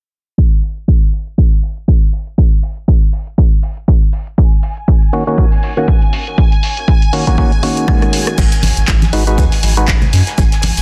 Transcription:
0.38 kick loud
0.52 closed hi-hat soft
0.63 open hi-hat loud
0.77 closed hi-hat medium
0.88 kick loud
1.02 closed hi-hat soft
1.13 open hi-hat medium
1.27 closed hi-hat medium
1.38 kick loud
1.52 open hi-hat medium
1.63 open hi-hat loud
1.77 closed hi-hat medium
1.88 kick loud
2.02 closed hi-hat soft
2.13 open hi-hat medium
2.27 closed hi-hat medium
2.38 kick loud
2.52 closed hi-hat medium
2.63 open hi-hat loud
2.77 closed hi-hat medium
2.88 kick loud
3.02 closed hi-hat soft
3.13 open hi-hat loud
3.27 closed hi-hat medium
3.38 kick loud
3.52 closed hi-hat soft
3.63 open hi-hat loud
3.77 closed hi-hat medium
3.88 kick loud
4.02 closed hi-hat soft
4.13 open hi-hat loud
4.27 closed hi-hat medium
4.38 8.37 G#5 medium
4.38 kick loud
4.52 closed hi-hat soft
4.63 open hi-hat loud
4.77 closed hi-hat medium
4.88 kick loud
5.02 closed hi-hat soft
5.13 5.24 D#3 medium
5.13 5.24 A#3 medium
5.13 5.24 C#4 medium
5.13 5.24 F#4 loud
5.13 open hi-hat loud
5.27 5.45 D#3 medium
5.27 5.45 A#3 medium
5.27 5.45 C#4 medium
5.27 5.45 F#4 medium
5.27 closed hi-hat medium
5.38 kick loud
5.52 open hi-hat medium
5.63 open hi-hat loud
5.77 5.87 D#3 medium
5.77 5.87 A#3 medium
5.77 5.88 C#4 medium
5.77 5.88 F#4 medium
5.77 closed hi-hat medium
5.88 kick loud
6.02 closed hi-hat soft
6.13 open hi-hat loud
6.27 closed hi-hat medium
6.38 kick loud
6.52 closed hi-hat soft
6.63 open hi-hat loud
6.77 closed hi-hat medium
6.88 kick loud
7.02 closed hi-hat soft
7.13 7.25 D#3 medium
7.13 7.25 A#3 medium
7.13 7.25 C#4 medium
7.13 7.25 F#4 medium
7.13 open hi-hat loud
7.27 7.36 D#3 medium
7.27 7.36 A#3 medium
7.27 7.36 C#4 medium
7.27 7.36 F#4 medium
7.27 kick medium
7.27 closed hi-hat medium
7.38 7.51 D#3 medium
7.38 7.51 A#3 medium
7.38 7.52 C#4 medium
7.38 7.52 F#4 medium
7.38 kick loud
7.38 swell medium
7.52 closed hi-hat soft
7.63 8.37 D#3 medium
7.63 8.37 A#3 medium
7.63 8.37 C#4 medium
7.63 8.37 F#4 loud
7.63 open hi-hat loud
7.77 closed hi-hat medium
7.88 kick loud
7.88 cross-stick medium
8.02 cross-stick medium
8.02 closed hi-hat soft
8.13 open hi-hat loud
8.27 cross-stick medium
8.27 closed hi-hat medium
8.38 8.47 G#1 medium
8.38 10.82 G#5 medium
8.38 kick loud
8.38 crash medium
8.38 shaker medium
8.52 closed hi-hat soft
8.52 closed hi-hat medium
8.63 8.72 G#1 medium
8.63 open hi-hat loud
8.63 high conga medium
8.63 low conga medium
8.63 shaker medium
8.77 8.84 G#1 loud
8.77 closed hi-hat medium
8.88 9.04 G#1 medium
8.88 kick loud
8.88 snare loud
8.88 clap loud
8.88 shaker medium
9.02 snare medium
9.02 closed hi-hat medium
9.02 high conga medium
9.13 9.39 G#1 medium
9.13 9.24 G#3 medium
9.13 9.24 D#4 medium
9.13 9.24 F#4 medium
9.13 9.24 B4 medium
9.13 open hi-hat loud
9.13 shaker medium
9.27 9.45 G#3 medium
9.27 9.45 D#4 medium
9.27 9.45 F#4 medium
9.27 9.45 B4 medium
9.27 closed hi-hat medium
9.38 9.47 D#2 medium
9.38 kick loud
9.38 shaker medium
9.52 snare soft
9.52 open hi-hat medium
9.63 9.93 G#1 medium
9.63 open hi-hat loud
9.63 high conga medium
9.63 shaker medium
9.77 9.87 G#3 medium
9.77 9.87 D#4 medium
9.77 9.88 F#4 medium
9.77 9.88 B4 medium
9.77 closed hi-hat medium
9.88 kick loud
9.88 snare loud
9.88 clap loud
9.88 shaker medium
10.02 closed hi-hat soft
10.02 low conga medium
10.13 10.22 F#2 medium
10.13 snare soft
10.13 open hi-hat loud
10.13 shaker medium
10.27 snare medium
10.27 closed hi-hat medium
10.38 10.47 G#1 medium
10.38 kick loud
10.38 shaker medium
10.52 snare soft
10.52 closed hi-hat soft
10.62 10.72 G#1 medium
10.62 snare soft
10.62 open hi-hat loud
10.62 high conga medium
10.62 low conga medium
10.62 shaker medium
10.77 10.82 G#1 loud
10.77 closed hi-hat medium
10.77 closed hi-hat soft

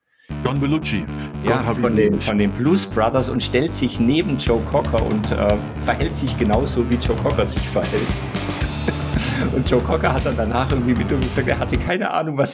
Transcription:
0.30 0.46 D2 medium
0.55 0.72 D2 medium
0.82 0.98 D2 medium
1.07 1.24 D2 medium
1.34 1.50 D2 medium
1.59 1.76 D2 medium
1.87 2.03 D2 medium
2.12 2.28 F#1 medium
2.39 2.55 G1 medium
2.65 2.81 G2 medium
2.91 3.07 G1 medium
3.16 3.33 G1 medium
3.41 3.58 G1 medium
3.68 3.84 G1 medium
3.94 4.11 G1 medium
4.21 4.37 D2 medium
4.46 4.63 D2 medium
4.46 kick medium
4.46 floor tom medium
4.71 4.88 D2 medium
4.85 floor tom medium
4.98 5.15 D2 medium
4.98 kick medium
5.11 mid tom medium
5.24 5.40 D2 medium
5.24 floor tom medium
5.24 mid tom medium
5.50 5.67 D2 medium
5.50 kick medium
5.50 floor tom medium
5.75 5.92 D2 medium
5.87 floor tom medium
6.01 6.18 D2 medium
6.01 kick medium
6.27 6.44 D2 medium
6.27 mid tom medium
6.40 floor tom medium
6.53 6.70 C2 medium
6.53 kick medium
6.53 floor tom medium
6.79 6.96 C3 medium
6.92 floor tom medium
7.05 7.22 C2 medium
7.05 kick medium
7.18 mid tom medium
7.30 7.48 C2 medium
7.30 floor tom medium
7.30 mid tom medium
7.56 7.74 C2 medium
7.56 kick loud
7.56 snare soft
7.82 7.99 C2 medium
7.82 snare medium
7.96 snare soft
8.09 8.26 C2 medium
8.09 kick medium
8.09 snare medium
8.35 8.52 G1 medium
8.35 snare medium
8.49 snare medium
8.61 8.85 D2 medium
8.61 kick medium
8.61 floor tom medium
8.61 crash medium
8.87 9.10 D3 medium
8.87 floor tom medium
9.01 floor tom medium
9.13 9.37 D2 medium
9.13 kick medium
9.27 mid tom medium
9.40 9.63 D2 medium
9.40 floor tom medium
9.66 9.89 D2 medium
9.66 kick medium
9.66 floor tom medium
9.80 floor tom medium
9.93 10.16 D2 medium
10.05 floor tom medium
10.18 10.41 D2 medium
10.18 kick medium
10.18 snare medium
10.18 floor tom medium
10.18 mid tom medium
10.32 floor tom medium
10.46 10.68 F1 medium
10.57 floor tom medium
10.70 10.93 G1 medium
10.70 kick medium
10.70 floor tom medium
10.96 11.20 G2 medium
10.96 floor tom medium
10.96 mid tom medium
11.09 floor tom medium
11.21 11.45 G1 medium
11.21 kick medium
11.21 snare medium
11.36 mid tom medium
11.48 11.72 G1 medium
11.48 floor tom medium
11.74 11.87 G1 medium
11.74 kick medium
11.74 floor tom medium

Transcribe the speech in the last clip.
John Bellucci. Ja, von den, von den Blues Brothers und stellt sich neben Joe Cocker und äh, verhält sich genauso, wie Joe Cocker sich verhält. Und Joe Cocker hat dann danach irgendwie im Interview gesagt, er hatte keine Ahnung, was